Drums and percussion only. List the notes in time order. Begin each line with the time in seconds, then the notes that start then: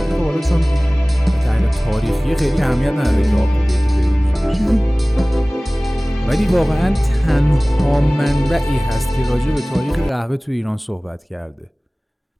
0.11 tambourine
0.42 tambourine
0.62 tambourine
0.76 tambourine
1.09 tambourine
1.27 tambourine, low conga
1.41 tambourine
1.59 low conga
1.72 tambourine
1.92 tambourine
2.06 tambourine
2.38 tambourine
2.57 tambourine, low conga
2.72 tambourine
3.05 tambourine
3.23 tambourine
3.37 tambourine
3.69 tambourine
3.89 tambourine
4.02 tambourine
4.35 tambourine
4.53 tambourine, low conga
4.67 tambourine
4.99 tambourine
5.18 tambourine, low conga
5.32 tambourine
5.66 tambourine
5.84 tambourine
5.98 tambourine
6.31 tambourine
6.49 tambourine, low conga
6.63 tambourine
6.81 low conga
6.95 tambourine
7.14 tambourine
7.28 tambourine
7.60 tambourine
7.79 tambourine, low conga
7.93 tambourine
8.26 tambourine
8.46 tambourine
8.59 tambourine
8.91 tambourine
9.10 tambourine
9.24 tambourine
9.57 tambourine
9.75 tambourine, low conga
9.89 tambourine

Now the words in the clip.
ولی خب حالا چون تحقیق تاریخی خیلی اهمیت نداره که آپ تو دیت و بروز باشه. ولی واقعا تنها منبعی هست که راجع به تاریخ قهوه تو ایران صحبت کرده.